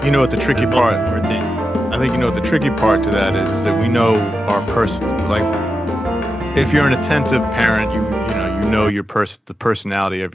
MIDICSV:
0, 0, Header, 1, 5, 480
1, 0, Start_track
1, 0, Tempo, 344037
1, 43, Time_signature, 4, 2, 24, 8
1, 12433, End_track
2, 0, Start_track
2, 0, Title_t, "Grand piano"
2, 0, Program_c, 0, 0
2, 41, Note_on_c, 0, 52, 74
2, 44, Note_on_c, 0, 64, 62
2, 51, Note_on_c, 0, 76, 74
2, 436, Note_off_c, 0, 52, 0
2, 438, Note_off_c, 0, 64, 0
2, 442, Note_off_c, 0, 76, 0
2, 525, Note_on_c, 0, 55, 72
2, 530, Note_on_c, 0, 67, 68
2, 533, Note_on_c, 0, 70, 68
2, 721, Note_off_c, 0, 55, 0
2, 725, Note_off_c, 0, 67, 0
2, 726, Note_off_c, 0, 70, 0
2, 764, Note_on_c, 0, 64, 81
2, 767, Note_on_c, 0, 52, 82
2, 770, Note_on_c, 0, 76, 75
2, 1158, Note_off_c, 0, 64, 0
2, 1159, Note_off_c, 0, 52, 0
2, 1161, Note_off_c, 0, 76, 0
2, 1253, Note_on_c, 0, 52, 76
2, 1262, Note_on_c, 0, 64, 79
2, 1263, Note_on_c, 0, 76, 80
2, 1643, Note_off_c, 0, 52, 0
2, 1648, Note_off_c, 0, 64, 0
2, 1649, Note_off_c, 0, 76, 0
2, 1722, Note_on_c, 0, 53, 88
2, 1728, Note_on_c, 0, 77, 90
2, 1731, Note_on_c, 0, 65, 90
2, 2116, Note_off_c, 0, 53, 0
2, 2120, Note_off_c, 0, 77, 0
2, 2122, Note_off_c, 0, 65, 0
2, 2199, Note_on_c, 0, 57, 69
2, 2204, Note_on_c, 0, 69, 75
2, 2204, Note_on_c, 0, 72, 75
2, 2595, Note_off_c, 0, 57, 0
2, 2598, Note_off_c, 0, 69, 0
2, 2598, Note_off_c, 0, 72, 0
2, 2680, Note_on_c, 0, 57, 78
2, 2683, Note_on_c, 0, 69, 77
2, 2686, Note_on_c, 0, 72, 73
2, 3075, Note_off_c, 0, 57, 0
2, 3077, Note_off_c, 0, 69, 0
2, 3079, Note_off_c, 0, 72, 0
2, 3162, Note_on_c, 0, 57, 74
2, 3170, Note_on_c, 0, 69, 76
2, 3178, Note_on_c, 0, 72, 76
2, 3557, Note_off_c, 0, 57, 0
2, 3561, Note_off_c, 0, 69, 0
2, 3566, Note_off_c, 0, 72, 0
2, 3643, Note_on_c, 0, 55, 75
2, 3648, Note_on_c, 0, 67, 78
2, 3658, Note_on_c, 0, 70, 78
2, 3840, Note_off_c, 0, 55, 0
2, 3843, Note_off_c, 0, 67, 0
2, 3849, Note_off_c, 0, 70, 0
2, 3894, Note_on_c, 0, 52, 79
2, 3897, Note_on_c, 0, 64, 78
2, 3900, Note_on_c, 0, 76, 70
2, 4283, Note_off_c, 0, 52, 0
2, 4285, Note_off_c, 0, 64, 0
2, 4287, Note_off_c, 0, 76, 0
2, 4367, Note_on_c, 0, 67, 67
2, 4368, Note_on_c, 0, 55, 66
2, 4376, Note_on_c, 0, 70, 77
2, 4563, Note_off_c, 0, 55, 0
2, 4563, Note_off_c, 0, 67, 0
2, 4568, Note_off_c, 0, 70, 0
2, 4599, Note_on_c, 0, 52, 80
2, 4607, Note_on_c, 0, 64, 84
2, 4613, Note_on_c, 0, 76, 75
2, 4995, Note_off_c, 0, 52, 0
2, 5000, Note_off_c, 0, 64, 0
2, 5003, Note_off_c, 0, 76, 0
2, 5091, Note_on_c, 0, 52, 77
2, 5093, Note_on_c, 0, 64, 83
2, 5095, Note_on_c, 0, 76, 82
2, 5482, Note_off_c, 0, 52, 0
2, 5483, Note_off_c, 0, 64, 0
2, 5484, Note_off_c, 0, 76, 0
2, 5568, Note_on_c, 0, 53, 84
2, 5573, Note_on_c, 0, 65, 91
2, 5577, Note_on_c, 0, 77, 92
2, 5960, Note_off_c, 0, 53, 0
2, 5963, Note_off_c, 0, 65, 0
2, 5965, Note_off_c, 0, 77, 0
2, 6036, Note_on_c, 0, 58, 75
2, 6038, Note_on_c, 0, 70, 75
2, 6045, Note_on_c, 0, 74, 67
2, 6433, Note_off_c, 0, 58, 0
2, 6434, Note_off_c, 0, 70, 0
2, 6438, Note_off_c, 0, 74, 0
2, 6530, Note_on_c, 0, 55, 78
2, 6531, Note_on_c, 0, 67, 66
2, 6537, Note_on_c, 0, 70, 74
2, 6921, Note_off_c, 0, 55, 0
2, 6922, Note_off_c, 0, 67, 0
2, 6925, Note_off_c, 0, 70, 0
2, 6998, Note_on_c, 0, 55, 75
2, 7006, Note_on_c, 0, 67, 81
2, 7007, Note_on_c, 0, 70, 77
2, 7394, Note_off_c, 0, 55, 0
2, 7399, Note_off_c, 0, 67, 0
2, 7399, Note_off_c, 0, 70, 0
2, 7478, Note_on_c, 0, 57, 77
2, 7485, Note_on_c, 0, 72, 76
2, 7486, Note_on_c, 0, 69, 75
2, 7677, Note_off_c, 0, 57, 0
2, 7682, Note_off_c, 0, 69, 0
2, 7682, Note_off_c, 0, 72, 0
2, 7720, Note_on_c, 0, 53, 73
2, 7731, Note_on_c, 0, 65, 75
2, 7731, Note_on_c, 0, 77, 69
2, 8115, Note_off_c, 0, 53, 0
2, 8122, Note_off_c, 0, 65, 0
2, 8122, Note_off_c, 0, 77, 0
2, 8204, Note_on_c, 0, 57, 71
2, 8205, Note_on_c, 0, 69, 72
2, 8208, Note_on_c, 0, 72, 65
2, 8401, Note_off_c, 0, 57, 0
2, 8402, Note_off_c, 0, 69, 0
2, 8404, Note_off_c, 0, 72, 0
2, 8439, Note_on_c, 0, 53, 76
2, 8443, Note_on_c, 0, 65, 80
2, 8450, Note_on_c, 0, 77, 81
2, 8835, Note_off_c, 0, 53, 0
2, 8837, Note_off_c, 0, 65, 0
2, 8841, Note_off_c, 0, 77, 0
2, 8933, Note_on_c, 0, 53, 90
2, 8938, Note_on_c, 0, 65, 84
2, 8938, Note_on_c, 0, 77, 81
2, 9323, Note_off_c, 0, 53, 0
2, 9326, Note_off_c, 0, 65, 0
2, 9326, Note_off_c, 0, 77, 0
2, 9407, Note_on_c, 0, 53, 82
2, 9412, Note_on_c, 0, 65, 94
2, 9421, Note_on_c, 0, 77, 87
2, 9800, Note_off_c, 0, 53, 0
2, 9802, Note_off_c, 0, 65, 0
2, 9808, Note_off_c, 0, 77, 0
2, 9889, Note_on_c, 0, 69, 70
2, 9891, Note_on_c, 0, 57, 69
2, 9895, Note_on_c, 0, 72, 74
2, 10281, Note_off_c, 0, 69, 0
2, 10282, Note_off_c, 0, 57, 0
2, 10284, Note_off_c, 0, 72, 0
2, 10365, Note_on_c, 0, 57, 80
2, 10368, Note_on_c, 0, 69, 68
2, 10374, Note_on_c, 0, 72, 71
2, 10759, Note_off_c, 0, 57, 0
2, 10760, Note_off_c, 0, 69, 0
2, 10764, Note_off_c, 0, 72, 0
2, 10854, Note_on_c, 0, 57, 72
2, 10860, Note_on_c, 0, 69, 72
2, 10861, Note_on_c, 0, 72, 82
2, 11244, Note_off_c, 0, 57, 0
2, 11247, Note_off_c, 0, 69, 0
2, 11248, Note_off_c, 0, 72, 0
2, 11322, Note_on_c, 0, 55, 86
2, 11327, Note_on_c, 0, 67, 84
2, 11332, Note_on_c, 0, 70, 86
2, 11520, Note_off_c, 0, 55, 0
2, 11523, Note_off_c, 0, 67, 0
2, 11526, Note_off_c, 0, 70, 0
2, 11568, Note_on_c, 0, 52, 74
2, 11573, Note_on_c, 0, 64, 77
2, 11576, Note_on_c, 0, 76, 81
2, 11960, Note_off_c, 0, 52, 0
2, 11963, Note_off_c, 0, 64, 0
2, 11965, Note_off_c, 0, 76, 0
2, 12046, Note_on_c, 0, 55, 70
2, 12050, Note_on_c, 0, 67, 69
2, 12053, Note_on_c, 0, 70, 74
2, 12242, Note_off_c, 0, 55, 0
2, 12245, Note_off_c, 0, 67, 0
2, 12246, Note_off_c, 0, 70, 0
2, 12287, Note_on_c, 0, 52, 82
2, 12291, Note_on_c, 0, 76, 83
2, 12294, Note_on_c, 0, 64, 80
2, 12433, Note_off_c, 0, 52, 0
2, 12433, Note_off_c, 0, 64, 0
2, 12433, Note_off_c, 0, 76, 0
2, 12433, End_track
3, 0, Start_track
3, 0, Title_t, "Trombone"
3, 0, Program_c, 1, 57
3, 1244, Note_on_c, 1, 55, 83
3, 1469, Note_on_c, 1, 58, 67
3, 1490, Note_off_c, 1, 55, 0
3, 1709, Note_off_c, 1, 58, 0
3, 1717, Note_on_c, 1, 62, 93
3, 1962, Note_on_c, 1, 63, 95
3, 1983, Note_off_c, 1, 62, 0
3, 2202, Note_on_c, 1, 62, 84
3, 2223, Note_off_c, 1, 63, 0
3, 2445, Note_on_c, 1, 60, 76
3, 2466, Note_off_c, 1, 62, 0
3, 2660, Note_off_c, 1, 60, 0
3, 2668, Note_on_c, 1, 58, 76
3, 2899, Note_off_c, 1, 58, 0
3, 2936, Note_on_c, 1, 57, 78
3, 3077, Note_off_c, 1, 57, 0
3, 3894, Note_on_c, 1, 64, 104
3, 4113, Note_off_c, 1, 64, 0
3, 4138, Note_on_c, 1, 62, 80
3, 4377, Note_on_c, 1, 60, 81
3, 4398, Note_off_c, 1, 62, 0
3, 4617, Note_on_c, 1, 59, 86
3, 4638, Note_off_c, 1, 60, 0
3, 4862, Note_on_c, 1, 58, 76
3, 4883, Note_off_c, 1, 59, 0
3, 5088, Note_off_c, 1, 58, 0
3, 5096, Note_on_c, 1, 52, 100
3, 5236, Note_off_c, 1, 52, 0
3, 7002, Note_on_c, 1, 60, 92
3, 7235, Note_on_c, 1, 62, 77
3, 7256, Note_off_c, 1, 60, 0
3, 7479, Note_off_c, 1, 62, 0
3, 7486, Note_on_c, 1, 64, 114
3, 7713, Note_on_c, 1, 63, 97
3, 7734, Note_off_c, 1, 64, 0
3, 7941, Note_off_c, 1, 63, 0
3, 7950, Note_on_c, 1, 62, 87
3, 8189, Note_on_c, 1, 60, 89
3, 8210, Note_off_c, 1, 62, 0
3, 8426, Note_off_c, 1, 60, 0
3, 8435, Note_on_c, 1, 58, 89
3, 8667, Note_on_c, 1, 57, 76
3, 8688, Note_off_c, 1, 58, 0
3, 8913, Note_on_c, 1, 48, 69
3, 8934, Note_off_c, 1, 57, 0
3, 9149, Note_on_c, 1, 51, 69
3, 9170, Note_off_c, 1, 48, 0
3, 9386, Note_on_c, 1, 55, 79
3, 9406, Note_off_c, 1, 51, 0
3, 9629, Note_on_c, 1, 57, 94
3, 9650, Note_off_c, 1, 55, 0
3, 11077, Note_off_c, 1, 57, 0
3, 12433, End_track
4, 0, Start_track
4, 0, Title_t, "Analog synth bass"
4, 0, Program_c, 2, 38
4, 0, Note_on_c, 2, 36, 82
4, 681, Note_off_c, 2, 36, 0
4, 758, Note_on_c, 2, 43, 88
4, 1431, Note_off_c, 2, 43, 0
4, 1475, Note_on_c, 2, 41, 87
4, 2600, Note_off_c, 2, 41, 0
4, 2680, Note_on_c, 2, 36, 93
4, 3352, Note_off_c, 2, 36, 0
4, 3392, Note_on_c, 2, 36, 91
4, 4518, Note_off_c, 2, 36, 0
4, 4597, Note_on_c, 2, 43, 88
4, 5270, Note_off_c, 2, 43, 0
4, 5318, Note_on_c, 2, 43, 89
4, 6441, Note_off_c, 2, 43, 0
4, 6522, Note_on_c, 2, 36, 91
4, 7193, Note_off_c, 2, 36, 0
4, 7230, Note_on_c, 2, 41, 87
4, 8358, Note_off_c, 2, 41, 0
4, 8434, Note_on_c, 2, 36, 84
4, 9109, Note_off_c, 2, 36, 0
4, 9156, Note_on_c, 2, 41, 92
4, 10281, Note_off_c, 2, 41, 0
4, 10353, Note_on_c, 2, 36, 90
4, 10805, Note_off_c, 2, 36, 0
4, 10842, Note_on_c, 2, 34, 75
4, 11066, Note_off_c, 2, 34, 0
4, 11079, Note_on_c, 2, 36, 90
4, 12202, Note_off_c, 2, 36, 0
4, 12275, Note_on_c, 2, 43, 95
4, 12433, Note_off_c, 2, 43, 0
4, 12433, End_track
5, 0, Start_track
5, 0, Title_t, "Drums"
5, 30, Note_on_c, 9, 60, 57
5, 35, Note_on_c, 9, 63, 30
5, 170, Note_off_c, 9, 60, 0
5, 175, Note_off_c, 9, 63, 0
5, 274, Note_on_c, 9, 60, 35
5, 279, Note_on_c, 9, 63, 31
5, 414, Note_off_c, 9, 60, 0
5, 419, Note_off_c, 9, 63, 0
5, 515, Note_on_c, 9, 63, 92
5, 516, Note_on_c, 9, 60, 57
5, 655, Note_off_c, 9, 63, 0
5, 656, Note_off_c, 9, 60, 0
5, 757, Note_on_c, 9, 63, 36
5, 767, Note_on_c, 9, 60, 34
5, 897, Note_off_c, 9, 63, 0
5, 906, Note_off_c, 9, 60, 0
5, 1000, Note_on_c, 9, 60, 70
5, 1002, Note_on_c, 9, 63, 34
5, 1139, Note_off_c, 9, 60, 0
5, 1141, Note_off_c, 9, 63, 0
5, 1240, Note_on_c, 9, 63, 33
5, 1379, Note_off_c, 9, 63, 0
5, 1483, Note_on_c, 9, 63, 68
5, 1491, Note_on_c, 9, 60, 31
5, 1491, Note_on_c, 9, 61, 73
5, 1623, Note_off_c, 9, 63, 0
5, 1630, Note_off_c, 9, 60, 0
5, 1630, Note_off_c, 9, 61, 0
5, 1724, Note_on_c, 9, 63, 84
5, 1727, Note_on_c, 9, 60, 31
5, 1863, Note_off_c, 9, 63, 0
5, 1867, Note_off_c, 9, 60, 0
5, 1967, Note_on_c, 9, 60, 62
5, 2107, Note_off_c, 9, 60, 0
5, 2207, Note_on_c, 9, 60, 35
5, 2207, Note_on_c, 9, 63, 31
5, 2346, Note_off_c, 9, 60, 0
5, 2346, Note_off_c, 9, 63, 0
5, 2439, Note_on_c, 9, 63, 100
5, 2443, Note_on_c, 9, 60, 60
5, 2578, Note_off_c, 9, 63, 0
5, 2582, Note_off_c, 9, 60, 0
5, 2683, Note_on_c, 9, 60, 34
5, 2823, Note_off_c, 9, 60, 0
5, 2912, Note_on_c, 9, 60, 65
5, 2919, Note_on_c, 9, 63, 31
5, 2919, Note_on_c, 9, 64, 73
5, 3052, Note_off_c, 9, 60, 0
5, 3058, Note_off_c, 9, 63, 0
5, 3058, Note_off_c, 9, 64, 0
5, 3163, Note_on_c, 9, 63, 31
5, 3163, Note_on_c, 9, 64, 72
5, 3303, Note_off_c, 9, 63, 0
5, 3303, Note_off_c, 9, 64, 0
5, 3397, Note_on_c, 9, 60, 34
5, 3397, Note_on_c, 9, 61, 74
5, 3405, Note_on_c, 9, 63, 76
5, 3536, Note_off_c, 9, 60, 0
5, 3536, Note_off_c, 9, 61, 0
5, 3545, Note_off_c, 9, 63, 0
5, 3636, Note_on_c, 9, 60, 33
5, 3639, Note_on_c, 9, 63, 72
5, 3776, Note_off_c, 9, 60, 0
5, 3778, Note_off_c, 9, 63, 0
5, 3875, Note_on_c, 9, 60, 70
5, 3884, Note_on_c, 9, 63, 36
5, 4014, Note_off_c, 9, 60, 0
5, 4024, Note_off_c, 9, 63, 0
5, 4117, Note_on_c, 9, 63, 32
5, 4118, Note_on_c, 9, 60, 30
5, 4257, Note_off_c, 9, 60, 0
5, 4257, Note_off_c, 9, 63, 0
5, 4350, Note_on_c, 9, 63, 97
5, 4357, Note_on_c, 9, 60, 61
5, 4490, Note_off_c, 9, 63, 0
5, 4496, Note_off_c, 9, 60, 0
5, 4592, Note_on_c, 9, 60, 33
5, 4594, Note_on_c, 9, 63, 38
5, 4731, Note_off_c, 9, 60, 0
5, 4733, Note_off_c, 9, 63, 0
5, 4829, Note_on_c, 9, 63, 33
5, 4831, Note_on_c, 9, 60, 67
5, 4968, Note_off_c, 9, 63, 0
5, 4970, Note_off_c, 9, 60, 0
5, 5075, Note_on_c, 9, 63, 35
5, 5215, Note_off_c, 9, 63, 0
5, 5312, Note_on_c, 9, 63, 65
5, 5320, Note_on_c, 9, 60, 36
5, 5320, Note_on_c, 9, 61, 77
5, 5452, Note_off_c, 9, 63, 0
5, 5460, Note_off_c, 9, 60, 0
5, 5460, Note_off_c, 9, 61, 0
5, 5559, Note_on_c, 9, 60, 32
5, 5562, Note_on_c, 9, 63, 82
5, 5699, Note_off_c, 9, 60, 0
5, 5701, Note_off_c, 9, 63, 0
5, 5790, Note_on_c, 9, 60, 66
5, 5804, Note_on_c, 9, 63, 35
5, 5929, Note_off_c, 9, 60, 0
5, 5944, Note_off_c, 9, 63, 0
5, 6039, Note_on_c, 9, 60, 33
5, 6043, Note_on_c, 9, 63, 33
5, 6179, Note_off_c, 9, 60, 0
5, 6182, Note_off_c, 9, 63, 0
5, 6271, Note_on_c, 9, 63, 100
5, 6278, Note_on_c, 9, 60, 88
5, 6410, Note_off_c, 9, 63, 0
5, 6417, Note_off_c, 9, 60, 0
5, 6526, Note_on_c, 9, 60, 89
5, 6666, Note_off_c, 9, 60, 0
5, 6757, Note_on_c, 9, 61, 74
5, 6764, Note_on_c, 9, 63, 34
5, 6764, Note_on_c, 9, 64, 82
5, 6896, Note_off_c, 9, 61, 0
5, 6904, Note_off_c, 9, 63, 0
5, 6904, Note_off_c, 9, 64, 0
5, 6995, Note_on_c, 9, 61, 94
5, 7003, Note_on_c, 9, 63, 31
5, 7134, Note_off_c, 9, 61, 0
5, 7142, Note_off_c, 9, 63, 0
5, 7236, Note_on_c, 9, 61, 77
5, 7245, Note_on_c, 9, 63, 64
5, 7376, Note_off_c, 9, 61, 0
5, 7384, Note_off_c, 9, 63, 0
5, 7473, Note_on_c, 9, 61, 86
5, 7612, Note_off_c, 9, 61, 0
5, 7719, Note_on_c, 9, 60, 66
5, 7724, Note_on_c, 9, 63, 34
5, 7859, Note_off_c, 9, 60, 0
5, 7864, Note_off_c, 9, 63, 0
5, 7965, Note_on_c, 9, 63, 33
5, 7968, Note_on_c, 9, 60, 34
5, 8105, Note_off_c, 9, 63, 0
5, 8107, Note_off_c, 9, 60, 0
5, 8196, Note_on_c, 9, 63, 90
5, 8212, Note_on_c, 9, 60, 53
5, 8335, Note_off_c, 9, 63, 0
5, 8352, Note_off_c, 9, 60, 0
5, 8444, Note_on_c, 9, 60, 33
5, 8584, Note_off_c, 9, 60, 0
5, 8675, Note_on_c, 9, 63, 33
5, 8683, Note_on_c, 9, 60, 67
5, 8815, Note_off_c, 9, 63, 0
5, 8823, Note_off_c, 9, 60, 0
5, 8918, Note_on_c, 9, 63, 36
5, 9058, Note_off_c, 9, 63, 0
5, 9158, Note_on_c, 9, 63, 81
5, 9163, Note_on_c, 9, 60, 33
5, 9163, Note_on_c, 9, 61, 74
5, 9298, Note_off_c, 9, 63, 0
5, 9303, Note_off_c, 9, 60, 0
5, 9303, Note_off_c, 9, 61, 0
5, 9404, Note_on_c, 9, 63, 82
5, 9409, Note_on_c, 9, 60, 31
5, 9543, Note_off_c, 9, 63, 0
5, 9549, Note_off_c, 9, 60, 0
5, 9643, Note_on_c, 9, 60, 61
5, 9783, Note_off_c, 9, 60, 0
5, 9882, Note_on_c, 9, 60, 33
5, 9887, Note_on_c, 9, 63, 32
5, 10021, Note_off_c, 9, 60, 0
5, 10027, Note_off_c, 9, 63, 0
5, 10121, Note_on_c, 9, 60, 57
5, 10125, Note_on_c, 9, 63, 99
5, 10261, Note_off_c, 9, 60, 0
5, 10265, Note_off_c, 9, 63, 0
5, 10366, Note_on_c, 9, 60, 35
5, 10505, Note_off_c, 9, 60, 0
5, 10599, Note_on_c, 9, 60, 69
5, 10622, Note_on_c, 9, 63, 34
5, 10622, Note_on_c, 9, 64, 76
5, 10739, Note_off_c, 9, 60, 0
5, 10761, Note_off_c, 9, 63, 0
5, 10761, Note_off_c, 9, 64, 0
5, 10851, Note_on_c, 9, 63, 35
5, 10990, Note_off_c, 9, 63, 0
5, 11078, Note_on_c, 9, 63, 80
5, 11082, Note_on_c, 9, 60, 33
5, 11082, Note_on_c, 9, 61, 78
5, 11218, Note_off_c, 9, 63, 0
5, 11221, Note_off_c, 9, 60, 0
5, 11221, Note_off_c, 9, 61, 0
5, 11326, Note_on_c, 9, 60, 33
5, 11465, Note_off_c, 9, 60, 0
5, 11563, Note_on_c, 9, 60, 64
5, 11564, Note_on_c, 9, 63, 38
5, 11702, Note_off_c, 9, 60, 0
5, 11703, Note_off_c, 9, 63, 0
5, 11798, Note_on_c, 9, 63, 34
5, 11804, Note_on_c, 9, 60, 34
5, 11937, Note_off_c, 9, 63, 0
5, 11944, Note_off_c, 9, 60, 0
5, 12030, Note_on_c, 9, 60, 59
5, 12042, Note_on_c, 9, 63, 105
5, 12170, Note_off_c, 9, 60, 0
5, 12181, Note_off_c, 9, 63, 0
5, 12278, Note_on_c, 9, 60, 37
5, 12287, Note_on_c, 9, 63, 38
5, 12418, Note_off_c, 9, 60, 0
5, 12427, Note_off_c, 9, 63, 0
5, 12433, End_track
0, 0, End_of_file